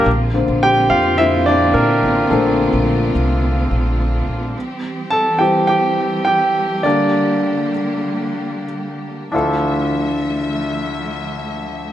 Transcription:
0.06 0.45 A#1 medium
0.06 4.51 A#2 medium
0.06 4.51 D3 medium
0.06 6.80 C4 medium
0.06 4.51 F4 medium
0.34 0.71 D3 soft
0.34 0.71 A#3 soft
0.34 0.72 C4 soft
0.48 0.87 A#1 medium
0.63 0.89 G4 medium
0.63 0.91 G5 loud
0.90 1.70 F2 medium
0.90 0.97 F4 medium
0.90 0.96 F5 medium
1.18 1.43 D3 soft
1.18 1.44 A#3 soft
1.18 1.44 C4 soft
1.18 1.45 E4 medium
1.18 1.47 E5 medium
1.46 1.73 D4 medium
1.46 1.75 D5 medium
1.74 2.01 A#2 medium
1.74 2.27 A#3 medium
1.74 2.26 A#4 medium
2.02 2.29 A1 medium
2.30 2.70 A#1 medium
2.30 3.11 D3 soft
2.30 3.12 A3 soft
2.30 3.11 A#3 soft
2.30 3.12 C4 medium
2.30 3.11 A4 medium
2.73 3.12 A#1 medium
3.15 3.67 C2 medium
3.71 4.23 A#1 medium
4.28 4.54 A#1 medium
4.55 6.82 E3 medium
4.55 9.29 G3 medium
4.55 9.30 G4 medium
5.10 5.38 A4 medium
5.10 5.40 A5 medium
5.39 6.80 E3 soft
5.39 6.81 G3 soft
5.39 6.81 C4 soft
5.39 5.67 G4 medium
5.39 5.66 G5 medium
5.67 6.22 G4 medium
5.67 6.21 G5 medium
6.25 6.81 G4 medium
6.25 6.80 G5 medium
6.83 7.70 D3 soft
6.83 9.31 D3 medium
6.83 7.71 G3 soft
6.83 9.31 A#3 medium
6.83 7.71 A#3 medium
6.83 8.65 D4 medium
6.83 8.64 D5 medium
9.32 11.92 D2 medium
9.32 11.92 D3 medium
9.32 11.92 F3 medium
9.32 11.92 A3 medium
9.32 11.92 D4 medium
9.32 11.92 E4 medium
9.32 11.92 F4 medium
9.32 11.92 E5 medium
9.36 11.92 A4 medium

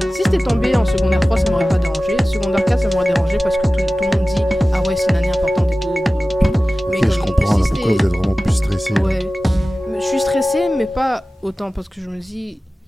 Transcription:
0.00 9.43 F#4 medium
0.00 0.05 F#4 medium
0.00 9.45 C#5 medium
0.00 2.17 C#6 loud
0.00 closed hi-hat medium
0.16 claves soft
0.16 shaker soft
0.25 0.32 F#3 loud
0.25 finger snap medium
0.25 kick loud
0.25 percussion blips medium
0.25 shaker medium
0.40 claves medium
0.40 shaker soft
0.50 0.54 C#3 loud
0.50 kick medium
0.50 closed hi-hat loud
0.64 0.68 F#4 medium
0.64 percussion blips medium
0.64 claves medium
0.64 shaker soft
0.74 0.78 F#3 loud
0.74 kick loud
0.74 shaker medium
0.88 0.99 E1 medium
0.88 0.91 F#4 medium
0.88 claves soft
0.88 shaker soft
0.98 1.30 C#2 loud
0.98 closed hi-hat medium
1.12 1.16 F#3 medium
1.12 claves medium
1.22 finger snap medium
1.22 kick loud
1.22 shaker medium
1.36 1.44 C#2 medium
1.36 1.39 F#3 medium
1.36 claves medium
1.36 shaker soft
1.46 1.57 F#1 medium
1.46 1.49 A3 medium
1.46 closed hi-hat medium
1.61 1.65 E3 loud
1.61 claves soft
1.71 kick loud
1.71 shaker medium
1.85 claves medium
1.85 shaker soft
1.95 closed hi-hat medium
2.09 claves soft
2.09 shaker soft
2.15 6.04 A5 loud
2.19 finger snap medium
2.19 kick loud
2.19 percussion blips medium
2.19 shaker medium
2.33 claves medium
2.33 shaker soft
2.43 closed hi-hat medium
2.58 percussion blips medium
2.58 claves medium
2.58 shaker soft
2.67 kick loud
2.67 shaker medium
2.82 claves soft
2.82 shaker soft
2.92 closed hi-hat medium
3.06 claves medium
3.16 finger snap medium
3.16 kick loud
3.16 shaker medium
3.30 claves medium
3.30 shaker soft
3.40 closed hi-hat medium
3.54 claves soft
3.64 kick loud
3.64 shaker medium
3.78 claves medium
3.78 shaker soft
3.88 closed hi-hat medium
4.03 claves medium
4.03 shaker soft
4.12 finger snap medium
4.12 kick loud
4.12 percussion blips medium
4.12 shaker medium
4.27 claves soft
4.27 shaker soft
4.37 kick medium
4.37 closed hi-hat medium
4.51 percussion blips medium
4.51 claves medium
4.51 shaker soft
4.61 kick loud
4.61 shaker medium
4.75 claves medium
4.75 shaker soft
4.85 closed hi-hat medium
4.99 claves soft
5.09 finger snap medium
5.09 kick loud
5.09 shaker medium
5.23 claves medium
5.23 shaker soft
5.33 closed hi-hat medium
5.48 claves medium
5.58 kick loud
5.58 shaker medium
5.72 claves soft
5.72 shaker soft
5.82 closed hi-hat medium
5.96 claves medium
5.96 shaker soft
6.02 9.47 C#6 loud
6.06 finger snap medium
6.06 kick loud
6.06 percussion blips medium
6.06 shaker medium
6.20 claves medium
6.20 shaker soft
6.30 closed hi-hat medium
6.45 percussion blips medium
6.45 claves soft
6.45 shaker soft
6.54 kick loud
6.54 shaker medium
6.69 claves medium
6.69 shaker soft
6.79 closed hi-hat medium
6.93 claves medium
7.03 finger snap medium
7.03 kick loud
7.03 shaker medium
7.17 claves soft
7.17 shaker soft
7.27 closed hi-hat medium
7.41 claves medium
7.51 kick loud
7.51 shaker medium
7.65 claves medium
7.65 shaker soft
7.75 closed hi-hat medium
7.90 claves soft
7.90 shaker soft
7.99 finger snap medium
7.99 kick loud
7.99 percussion blips medium
7.99 shaker medium
8.14 claves medium
8.14 shaker soft
8.24 kick medium
8.24 closed hi-hat medium
8.38 percussion blips medium
8.38 claves medium
8.38 shaker soft
8.48 kick loud
8.48 shaker medium
8.62 claves soft
8.62 shaker soft
8.72 closed hi-hat medium
8.86 claves medium
8.86 shaker soft
8.96 finger snap medium
8.96 kick loud
8.96 shaker medium
9.11 claves medium
9.11 shaker soft
9.21 closed hi-hat medium
9.35 claves soft
9.35 shaker soft
9.44 9.67 F#1 loud
9.44 9.67 F#3 medium
9.44 11.34 F#4 medium
9.44 kick loud
9.44 floor tom loud
9.44 open hi-hat medium
9.53 11.34 C#5 medium
9.61 11.34 G#5 medium
9.67 11.34 A5 medium

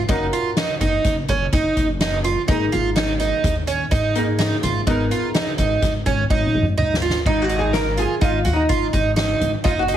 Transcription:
0.08 0.28 F#1 medium
0.08 2.44 C#4 medium
0.08 0.26 D#4 medium
0.08 2.44 F4 soft
0.08 2.44 F#4 medium
0.08 2.45 A#4 medium
0.08 kick loud
0.08 closed hi-hat medium
0.33 0.50 F4 medium
0.33 closed hi-hat medium
0.57 0.74 D#4 medium
0.57 snare loud
0.57 closed hi-hat medium
0.80 0.99 F#1 medium
0.80 1.15 D#4 medium
0.80 kick medium
0.80 closed hi-hat medium
1.04 1.24 F#1 medium
1.04 kick medium
1.04 snare soft
1.04 closed hi-hat medium
1.28 1.48 F#1 medium
1.28 1.46 C#4 medium
1.28 kick medium
1.28 closed hi-hat medium
1.52 1.62 F#1 medium
1.52 1.87 D#4 medium
1.52 kick loud
1.52 closed hi-hat medium
1.77 2.34 F#1 medium
1.77 kick medium
1.77 closed hi-hat medium
2.00 2.17 D#4 medium
2.00 snare loud
2.00 closed hi-hat medium
2.24 2.41 F4 medium
2.24 closed hi-hat medium
2.48 2.67 G#1 medium
2.48 4.12 A#3 medium
2.48 2.65 D#4 medium
2.48 4.12 D#4 medium
2.48 4.12 G#4 medium
2.48 4.12 A#4 medium
2.48 kick loud
2.48 closed hi-hat medium
2.72 3.30 G#1 medium
2.72 2.89 F4 medium
2.72 closed hi-hat medium
2.96 3.13 D#4 medium
2.96 snare loud
2.96 closed hi-hat medium
3.20 3.54 D#4 medium
3.20 closed hi-hat medium
3.44 3.82 D#2 medium
3.44 kick loud
3.44 closed hi-hat medium
3.67 3.84 C#4 medium
3.67 closed hi-hat medium
3.91 4.49 G#2 medium
3.91 4.25 D#4 medium
3.91 kick medium
3.91 snare soft
3.91 closed hi-hat medium
4.15 4.87 A#3 medium
4.15 4.87 D#4 soft
4.15 4.87 G#4 soft
4.15 4.87 A#4 medium
4.15 closed hi-hat medium
4.39 4.56 D#4 medium
4.39 snare medium
4.39 closed hi-hat medium
4.63 4.82 G#1 medium
4.63 4.80 F4 medium
4.63 closed hi-hat medium
4.87 5.06 G#1 loud
4.87 7.22 B3 medium
4.87 5.04 D#4 medium
4.87 7.23 D#4 medium
4.87 7.23 G#4 soft
4.87 7.23 A#4 medium
4.87 kick loud
4.87 closed hi-hat medium
5.11 5.28 F4 medium
5.11 closed hi-hat medium
5.34 5.52 D#4 medium
5.34 snare loud
5.34 closed hi-hat medium
5.58 5.78 G#1 medium
5.58 5.93 D#4 medium
5.58 kick medium
5.58 closed hi-hat medium
5.82 6.01 G#1 medium
5.82 kick medium
5.82 snare soft
5.82 closed hi-hat medium
6.06 6.25 G#1 medium
6.06 6.23 C#4 medium
6.06 kick medium
6.06 closed hi-hat medium
6.30 6.40 G#1 medium
6.30 6.65 D#4 medium
6.30 kick medium
6.46 high tom soft
6.54 7.12 G#1 medium
6.62 mid tom medium
6.78 6.95 D#4 medium
6.78 mid tom medium
6.94 snare medium
7.02 7.19 F4 medium
7.10 snare medium
7.25 8.03 G#1 medium
7.25 7.43 D#4 medium
7.25 7.42 D#4 medium
7.25 kick loud
7.25 crash medium
7.42 7.58 F#4 medium
7.49 7.84 D#4 medium
7.49 closed hi-hat medium
7.59 7.73 G#4 medium
7.73 7.98 A#4 medium
7.73 snare loud
7.73 closed hi-hat medium
7.97 8.15 F4 medium
7.97 8.23 G#4 medium
7.97 closed hi-hat medium
8.21 8.47 G#1 medium
8.21 8.38 D#4 medium
8.21 8.53 F4 medium
8.21 kick loud
8.21 closed hi-hat medium
8.45 8.65 D#2 medium
8.45 8.62 F#4 medium
8.45 closed hi-hat medium
8.53 8.98 D#4 medium
8.69 8.89 G#1 medium
8.69 8.86 F4 medium
8.69 kick medium
8.69 closed hi-hat medium
8.93 9.32 G#1 medium
8.93 9.10 D#4 medium
8.93 kick medium
8.93 closed hi-hat medium
9.16 9.51 D#4 medium
9.16 snare loud
9.16 closed hi-hat medium
9.41 9.51 G#1 medium
9.41 closed hi-hat medium
9.64 9.97 F#1 medium
9.64 9.81 D#4 medium
9.64 9.69 F4 medium
9.64 kick loud
9.64 closed hi-hat medium
9.79 9.96 F#4 medium
9.88 9.97 D#4 medium
9.88 closed hi-hat medium

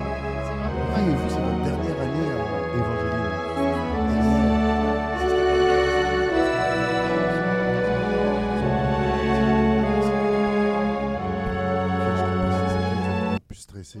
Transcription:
0.00 0.66 C#2 medium
0.00 0.64 C#3 medium
0.00 0.70 C#3 medium
0.00 0.68 G#3 medium
0.00 0.69 G#3 medium
0.00 0.68 G#4 medium
0.00 0.69 G#4 medium
0.00 0.69 C#5 medium
0.00 0.68 E5 medium
0.00 0.69 E5 medium
0.00 0.68 G#5 medium
0.33 0.46 E3 medium
0.33 0.46 C#4 medium
0.66 1.76 D#2 medium
0.66 1.53 D#3 medium
0.66 1.79 F#3 medium
0.66 1.52 D#4 medium
0.66 1.53 C5 medium
0.66 1.04 C5 medium
0.66 1.79 D#5 medium
0.66 1.78 F#5 medium
0.66 1.52 F#5 medium
0.66 1.76 F#5 medium
1.05 1.41 C5 medium
1.41 1.54 D#3 medium
1.41 1.54 C4 medium
1.41 1.79 A#4 medium
1.76 3.92 E2 medium
1.76 2.49 E3 medium
1.76 2.48 E3 medium
1.76 3.94 E3 medium
1.76 3.88 G#4 medium
1.76 2.83 G#4 medium
1.76 3.88 C#5 medium
1.76 2.85 C#5 medium
1.76 2.49 E5 medium
1.76 3.92 G#5 medium
1.76 2.82 G#5 medium
2.49 2.62 E3 medium
2.49 2.62 C#4 medium
2.84 3.90 G#4 medium
2.84 3.93 E5 medium
2.84 3.90 G#5 medium
3.55 3.70 E3 medium
3.55 3.73 C#4 loud
3.55 3.73 C#4 medium
3.55 3.69 C#4 medium
3.55 3.73 C#6 medium
3.73 3.92 B3 medium
3.73 3.93 B3 medium
3.73 3.93 B5 medium
3.90 5.14 D2 medium
3.90 6.34 D3 medium
3.90 5.17 A3 loud
3.90 5.18 A3 medium
3.90 6.31 A4 medium
3.90 5.14 D5 medium
3.90 8.45 D5 medium
3.90 8.38 F#5 medium
3.90 5.14 F#5 medium
3.90 5.18 A5 medium
3.94 5.15 A4 medium
4.78 4.92 F#3 medium
4.78 4.93 D4 medium
5.16 6.32 C#2 medium
5.16 6.31 F#4 loud
5.16 6.32 F#4 loud
5.16 6.30 F#5 medium
5.16 6.32 F#6 medium
5.20 6.31 A4 medium
5.20 6.31 D5 medium
5.94 6.07 F#3 medium
5.94 6.08 D4 medium
6.29 8.61 B1 medium
6.29 8.44 B2 medium
6.29 7.07 E4 loud
6.29 7.06 E4 medium
6.29 8.60 B4 medium
6.29 7.43 F#5 medium
6.29 7.06 E6 loud
6.33 7.45 B4 medium
6.33 7.44 D5 medium
7.04 7.43 E3 medium
7.04 7.45 E5 medium
7.08 7.46 E3 medium
7.08 7.21 F#3 medium
7.08 7.21 D4 medium
7.43 7.82 F#3 medium
7.43 8.60 B4 medium
7.43 8.60 D5 medium
7.43 8.58 F#5 medium
7.43 7.83 F#5 medium
7.82 8.60 G#3 medium
7.82 8.61 G#3 medium
7.82 8.59 G#5 medium
8.23 8.36 F#3 medium
8.23 8.36 D4 medium
8.60 9.81 C#2 medium
8.60 9.79 C#3 medium
8.60 9.80 C#3 medium
8.60 9.81 A3 loud
8.60 9.84 A3 medium
8.60 9.85 F#4 medium
8.60 9.84 F#4 medium
8.60 9.82 C#5 medium
8.60 9.80 C#5 medium
8.60 9.81 F#5 medium
8.60 9.80 F#5 medium
8.60 9.84 A5 loud
9.43 9.57 F#3 medium
9.43 9.57 C#4 medium
9.81 11.17 C#2 medium
9.81 11.16 C#3 medium
9.81 10.99 G#3 loud
9.81 11.16 G#3 medium
9.81 11.16 G#4 medium
9.81 11.00 G#4 medium
9.81 11.16 C#5 medium
9.81 11.18 F5 medium
9.81 11.21 F5 medium
9.81 11.18 G#5 medium
10.70 10.87 F3 medium
10.70 10.87 C#4 medium
11.16 13.37 F#2 medium
11.16 13.37 C#3 medium
11.16 13.37 F#3 loud
11.16 12.10 F#3 medium
11.16 13.37 A4 medium
11.16 12.45 A4 medium
11.16 13.37 C#5 medium
11.16 12.45 C#5 medium
11.16 12.09 F#5 medium
11.16 13.37 F#5 medium
12.10 12.53 F#3 medium
12.10 12.28 F#3 medium
12.10 12.27 A3 medium
12.10 12.52 F#5 medium
12.55 13.00 G#3 medium
12.55 12.97 A4 medium
12.55 13.00 G#5 medium
12.99 13.37 A3 medium
12.99 13.37 B4 medium
12.99 13.37 A5 medium

